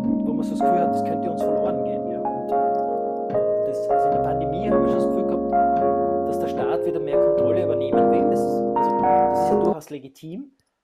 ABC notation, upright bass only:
X:1
M:4/4
L:1/8
Q:"Swing" 1/4=74
K:Bbm
V:1 name="Upright bass" clef=bass
B,,,2 A,,,2 F,,,3 z | B,,,2 C,,2 D,,2 F,,2 | B,,,2 A,,,2 F,,,2 F,,2 |]